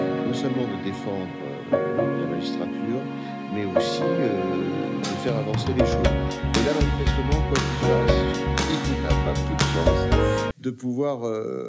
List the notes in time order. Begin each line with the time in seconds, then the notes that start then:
Already playing: C#3 F#3 A#3 F#4 C#5 D#5
1.72 A#3 F#4 C#5
1.97 C#3 G#3 A#3 F4 C#5
3.75 A#3 F4 C#5
4.00 C#3 A#3 C4 F4 C5
5.03 snare
5.28 high tom
5.54 mid tom
5.67 mid tom
5.78 A#3 F4 C#5, floor tom
5.92 floor tom
6.04 C#2 C#3 F#3 A#3 C#4 F#4 A#4 C#5, kick, closed hi-hat
6.30 C#4 F#4 A#4, closed hi-hat
6.43 C#2
6.55 C#3 F#3 C#4 F#4 A#4, snare, clap, closed hi-hat
6.69 snare
6.80 C#2 C#4 F#4 A#4, kick, closed hi-hat
7.06 C#2 F#3 C#4 F#4 A#4, kick, closed hi-hat
7.32 C#2, kick, closed hi-hat
7.57 C#2 C#3 F#3 C#4 F#4 A#4, snare, clap, closed hi-hat
7.82 C2 A#3 C#4 F#4 A#4, closed hi-hat
8.08 C#2 C#3 F#3 A#3 C#4 F#4 A#4 C#5, kick, closed hi-hat
8.33 C#4 F#4 A#4, closed hi-hat
8.47 C#2
8.59 C#3 F#3 C#4 F#4 A#4, snare, clap, closed hi-hat
8.72 snare
8.84 C#2 C#4 F#4 A#4, closed hi-hat
9.09 C#2 F#3 C#4 F#4 A#4, kick, closed hi-hat
9.35 C#2, closed hi-hat
9.60 C#2 C#3 F#3 C#4 F#4 A#4, snare, clap, closed hi-hat
9.86 F#1 A#3 C#4 F#4 A#4 C#5, kick, closed hi-hat
10.11 G#1 G#2 C3 D#3 G#3 A#3 C4 D#4 G#4 A#4, kick, closed hi-hat
10.19 C5
10.37 G#3 C4 D#4 A#4, closed hi-hat